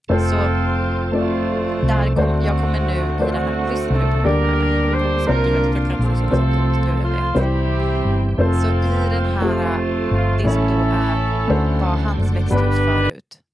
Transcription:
0.08 1.79 F1 medium
0.08 2.13 F3 soft
0.08 2.13 A3 soft
0.08 0.87 A3 medium
0.08 2.13 C4 soft
0.08 0.87 C4 soft
0.08 1.11 C4 medium
0.08 0.88 F4 medium
0.08 1.11 F4 medium
0.08 2.13 A4 medium
0.08 0.76 A4 medium
0.08 0.88 C5 medium
1.12 1.90 A3 soft
1.12 1.91 C4 soft
1.12 1.91 F4 soft
1.12 1.91 D5 medium
1.16 2.15 A3 soft
1.16 2.15 C4 soft
1.16 1.81 F4 medium
1.83 2.15 C2 medium
1.87 2.02 F4 medium
2.16 3.86 D2 medium
2.16 4.20 D3 soft
2.16 3.17 D3 soft
2.16 2.94 A3 medium
2.16 4.20 A3 soft
2.16 3.19 A3 medium
2.16 4.21 C4 soft
2.16 3.18 C4 soft
2.16 2.94 D4 medium
2.16 4.20 F#4 soft
2.16 2.95 F#4 medium
2.16 2.95 C5 medium
2.21 3.19 F#4 medium
3.19 3.97 A3 soft
3.19 3.98 D4 soft
3.19 3.98 F#4 soft
3.19 3.99 C5 soft
3.24 4.22 A3 medium
3.24 4.23 C4 medium
3.24 3.89 F#4 medium
3.90 4.22 C2 medium
3.90 4.26 A4 medium
4.23 5.25 D2 medium
4.23 5.24 D3 soft
4.23 5.27 D3 soft
4.23 5.29 G3 soft
4.23 5.01 A#3 medium
4.23 5.28 A#3 soft
4.23 5.02 D4 soft
4.23 5.24 D4 medium
4.23 5.24 G4 medium
4.23 5.02 G4 medium
4.23 5.29 G4 medium
4.23 4.94 A#4 medium
4.23 5.03 D5 medium
4.92 5.28 C5 medium
5.26 5.94 C2 medium
5.26 6.27 C3 soft
5.26 6.32 D3 soft
5.26 6.05 A#3 soft
5.26 6.32 A#3 soft
5.26 6.31 C4 soft
5.26 6.05 D4 soft
5.26 6.28 D4 medium
5.26 5.98 F4 medium
5.26 6.05 F4 soft
5.26 6.32 F4 soft
5.26 5.70 A#4 medium
5.26 6.06 C5 medium
5.99 6.30 A#1 medium
5.99 6.99 C4 medium
5.99 6.98 F4 medium
5.99 6.98 A4 medium
6.30 7.32 C2 medium
6.30 7.32 C3 soft
6.30 7.36 F3 soft
6.30 7.08 A3 soft
6.30 7.36 A3 soft
6.30 7.09 C4 soft
6.30 7.35 C4 soft
6.30 7.09 F4 medium
6.30 6.39 G#4 soft
6.30 7.10 C5 medium
6.39 7.39 A4 medium
7.03 7.37 F4 medium
7.34 8.01 C2 medium
7.34 8.35 C3 soft
7.34 8.39 E3 soft
7.34 8.12 G3 soft
7.34 8.39 G3 soft
7.34 8.12 C4 soft
7.34 8.38 C4 soft
7.34 8.13 E4 soft
7.34 8.25 E4 medium
7.34 8.39 G4 soft
7.34 8.13 C5 medium
7.38 8.25 C4 medium
7.38 8.15 G4 medium
8.05 8.37 G1 medium
8.38 10.07 F1 medium
8.38 10.42 F3 soft
8.38 9.16 A3 medium
8.38 10.42 A3 soft
8.38 9.16 C4 medium
8.38 10.42 C4 soft
8.38 9.16 F4 soft
8.38 10.42 A4 medium
8.38 9.17 C5 medium
8.42 9.41 C4 soft
8.42 9.41 F4 soft
8.42 9.06 A4 medium
9.41 10.19 A3 soft
9.41 10.19 C4 soft
9.41 10.20 F4 soft
9.41 10.20 G4 medium
9.47 10.44 A3 medium
9.47 10.44 C4 soft
9.47 10.10 F4 medium
10.11 10.43 G1 medium
10.11 10.45 F4 medium
10.44 11.45 A1 medium
10.44 11.45 A2 soft
10.44 11.50 E3 soft
10.44 11.22 A3 medium
10.44 11.49 A3 soft
10.44 10.53 A#3 soft
10.44 11.22 C#4 medium
10.44 11.23 E4 medium
10.44 11.50 A4 medium
10.44 11.23 C#5 medium
10.49 12.16 C#4 medium
10.49 12.16 E4 medium
10.49 12.20 A4 medium
10.54 11.53 C#4 soft
11.48 12.14 D2 medium
11.48 12.48 D3 soft
11.48 12.51 D3 medium
11.48 12.25 A3 medium
11.48 12.53 A3 medium
11.48 12.26 F#4 medium
11.48 12.53 F#4 medium
11.48 12.53 C5 soft
11.48 12.27 C5 medium
11.84 12.16 A5 medium
12.18 12.50 F#1 medium
12.18 12.50 D5 medium
12.50 13.10 G1 medium
12.50 13.10 G2 soft
12.50 13.10 D3 soft
12.50 13.10 G3 medium
12.50 13.10 G3 soft
12.50 13.10 B3 medium
12.50 13.10 B3 soft
12.50 13.10 D4 medium
12.50 13.10 G4 medium
12.50 13.10 B4 medium
12.55 13.10 D4 medium
12.55 13.10 G4 medium
12.55 13.10 B4 loud

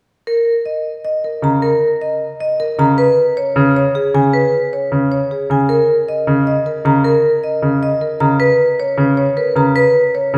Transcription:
0.27 0.52 A#4 medium
0.66 0.91 D#5 soft
1.05 1.30 D#5 medium
1.24 1.49 A#4 soft
1.42 1.68 C#3 medium
1.42 1.69 A#5 medium
1.62 1.88 A#4 medium
2.02 2.27 D#5 medium
2.40 2.65 D#5 medium
2.60 2.85 A#4 medium
2.78 3.04 C#3 medium
2.78 3.04 A#5 medium
2.98 3.23 B4 medium
3.37 3.62 C#5 medium
3.56 3.81 C#3 medium
3.77 4.01 C#5 medium
3.95 4.20 G#4 medium
4.14 4.39 C#3 medium
4.14 4.40 G#5 medium
4.33 4.59 B4 medium
4.73 4.98 C#5 medium
4.92 5.17 C#3 medium
5.12 5.36 C#5 medium
5.31 5.56 G#4 soft
5.50 5.75 C#3 medium
5.50 5.75 G#5 medium
5.69 5.94 A#4 medium
6.08 6.33 D#5 medium
6.27 6.52 C#3 medium
6.47 6.72 D#5 medium
6.66 6.91 A#4 soft
6.85 7.10 C#3 medium
6.85 7.11 A#5 medium
7.04 7.30 A#4 medium
7.44 7.69 D#5 medium
7.62 7.88 C#3 medium
7.83 8.07 D#5 medium
8.01 8.27 A#4 soft
8.20 8.46 C#3 medium
8.20 8.46 A#5 medium
8.40 8.65 B4 medium
8.80 9.04 C#5 medium
8.97 9.23 C#3 medium
9.17 9.43 C#5 medium
9.37 9.62 A#4 medium
9.37 9.62 B4 soft
9.56 9.81 C#3 medium
9.56 9.82 A#5 medium
9.76 10.01 B4 medium
10.15 10.38 C#5 medium
10.34 10.38 C#3 medium

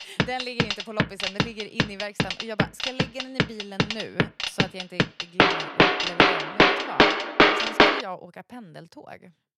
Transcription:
0.20 kick medium
0.20 closed hi-hat medium
0.40 closed hi-hat medium
0.60 kick loud
0.60 closed hi-hat medium
0.70 closed hi-hat medium
0.80 closed hi-hat medium
1.00 kick loud
1.20 closed hi-hat soft
1.23 closed hi-hat medium
1.27 closed hi-hat medium
1.40 kick loud
1.40 closed hi-hat medium
1.60 closed hi-hat medium
1.80 kick loud
1.80 closed hi-hat medium
2.00 closed hi-hat medium
2.20 kick medium
2.20 closed hi-hat medium
2.30 closed hi-hat medium
2.40 closed hi-hat soft
2.60 kick loud
2.80 closed hi-hat soft
2.83 closed hi-hat medium
2.87 closed hi-hat medium
3.00 kick medium
3.00 closed hi-hat medium
3.20 closed hi-hat medium
3.40 kick medium
3.40 closed hi-hat medium
3.60 closed hi-hat medium
3.80 kick loud
3.80 closed hi-hat medium
3.90 closed hi-hat medium
4.00 closed hi-hat soft
4.20 kick loud
4.40 closed hi-hat soft
4.43 closed hi-hat medium
4.47 closed hi-hat medium
4.60 kick loud
4.60 closed hi-hat medium
4.80 closed hi-hat medium
5.00 kick loud
5.00 closed hi-hat medium
5.20 closed hi-hat medium
5.40 kick loud
5.40 snare soft
5.40 closed hi-hat medium
5.50 closed hi-hat medium
5.60 closed hi-hat soft
5.80 kick loud
5.80 snare medium
6.00 closed hi-hat medium
6.00 open hi-hat medium
6.07 closed hi-hat medium
6.20 kick loud
6.20 snare medium
6.20 closed hi-hat medium
6.40 closed hi-hat medium
6.60 kick medium
6.60 snare medium
6.60 closed hi-hat medium
6.80 closed hi-hat soft
7.00 kick medium
7.00 snare medium
7.00 closed hi-hat medium
7.10 closed hi-hat medium
7.20 closed hi-hat soft
7.40 kick loud
7.40 snare medium
7.60 closed hi-hat medium
7.60 open hi-hat medium
7.67 closed hi-hat medium
7.80 kick loud
7.80 snare medium
7.80 closed hi-hat medium

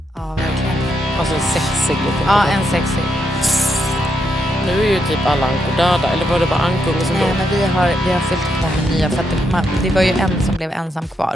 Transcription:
0.37 0.86 C1 medium
0.37 2.42 C2 medium
0.64 1.39 C3 medium
0.89 1.12 C1 medium
0.89 1.65 E4 medium
1.13 1.39 C1 medium
1.13 3.22 G3 medium
1.40 1.89 C1 medium
1.40 1.91 C3 medium
1.66 2.17 E4 medium
1.91 2.16 C1 medium
1.91 2.68 C3 medium
2.17 2.42 C1 medium
2.17 2.95 E4 medium
2.42 2.93 C1 medium
2.42 4.49 C2 medium
2.69 3.48 C3 medium
2.94 3.19 C1 medium
2.94 3.73 E4 medium
3.20 3.44 C1 medium
3.20 5.27 G3 medium
3.44 3.95 C1 medium
3.44 3.99 C3 medium
3.74 4.25 E4 medium
3.97 4.21 C1 medium
3.97 4.74 C3 medium
4.21 4.46 C1 medium
4.25 5.01 E4 medium
4.47 4.97 C1 medium
4.47 6.57 C2 medium
4.75 5.53 C3 medium
5.00 5.25 C1 medium
5.00 5.79 E4 medium
5.26 5.51 C1 medium
5.26 7.33 G3 medium
5.52 6.02 C1 medium
5.52 6.04 C3 medium
5.79 6.30 E4 medium
6.04 6.29 C1 medium
6.04 6.80 C3 medium
6.30 6.55 C1 medium
6.30 7.06 E4 medium
6.56 7.05 C1 medium
6.56 7.85 C2 medium
6.82 7.58 C3 medium
7.06 7.31 C1 medium
7.06 7.85 E4 medium
7.33 7.57 C1 medium
7.33 8.62 G3 medium
7.59 8.08 C1 medium
7.59 8.10 C3 medium
7.86 8.36 E4 medium
8.10 8.34 C1 medium
8.10 8.62 C3 medium
8.36 8.60 C1 medium
8.36 8.62 E4 medium
8.61 8.73 C1 medium
8.61 8.74 C2 medium
8.61 8.75 G2 loud
8.61 kick loud
8.61 crash loud
8.61 china medium
8.73 8.86 C1 medium
8.73 8.88 C2 medium
8.73 8.88 G2 medium
8.73 kick medium
8.86 8.98 C1 medium
8.86 9.01 C2 medium
8.86 9.01 G2 medium
8.86 kick medium
8.99 9.12 C1 medium
8.99 9.14 C2 medium
8.99 9.14 G2 medium
8.99 kick medium
9.12 9.37 F1 medium
9.12 9.39 F2 loud
9.12 snare loud
9.12 china medium
9.16 9.39 C3 medium
9.16 9.40 F3 loud
9.38 9.50 C1 medium
9.38 9.52 C2 medium
9.38 9.53 G2 medium
9.38 kick medium
9.51 9.63 C1 medium
9.51 9.65 C2 medium
9.51 9.65 G2 medium
9.51 kick medium
9.63 9.76 G1 medium
9.63 9.77 G2 medium
9.63 9.78 D3 loud
9.63 kick loud
9.63 china medium
9.76 9.89 C1 medium
9.76 9.90 C2 medium
9.76 9.91 G2 medium
9.76 kick medium
9.90 10.02 C1 medium
9.90 10.03 C2 medium
9.90 10.04 G2 medium
9.90 kick medium
10.02 10.13 A#1 medium
10.02 10.15 A#2 medium
10.02 10.16 F3 medium
10.02 kick medium
10.14 10.27 C1 medium
10.14 10.29 C2 medium
10.14 10.29 G2 medium
10.14 snare loud
10.14 china medium
10.28 10.39 C1 medium
10.28 10.41 C2 medium
10.28 10.41 G2 medium
10.28 kick medium
10.40 10.52 C1 medium
10.40 10.55 C2 medium
10.40 10.55 G2 medium
10.40 kick medium
10.53 10.57 G#1 loud
10.53 kick medium

